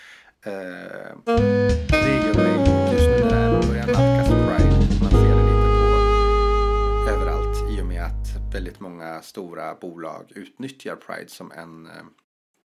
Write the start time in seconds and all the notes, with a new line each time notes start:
1.28 A#3
1.37 G#2 B3, ride
1.69 D#2, hi-hat pedal, ride
1.89 D#4, muted upright bass stroke, kick, ride
2.01 C#2, hi-hat pedal
2.21 muted upright bass stroke, snare, ride
2.33 G#2 F#3 B3 F4 A#4 C#5, ride
2.37 D#4
2.58 C#4
2.65 F#2 D#3 G#3 C#4 F#4 B4, hi-hat pedal, ride
2.87 snare, ride
2.91 B3
2.98 D#2, hi-hat pedal, ride
3.09 B1
3.18 G#1, ride
3.23 A#3
3.30 A#1, ride
3.51 F3 A#3 D#4 G#4 B4
3.62 C#2, hi-hat pedal, ride
3.82 ride
3.87 B3
3.93 B1, hi-hat pedal, ride
3.98 C#4
4.26 A#1 F3 A#3 D#4 G#4 B4, ride
4.31 D#4
4.48 muted upright bass stroke
4.58 F1 D#3 G#3 C#4 F#4 A#4, hi-hat pedal
4.69 snare
4.80 snare
4.90 F#1, snare, hi-hat pedal
5.02 snare
5.11 G#1 G#2 G#3 B3 F#4 G#4 A#4, kick, crash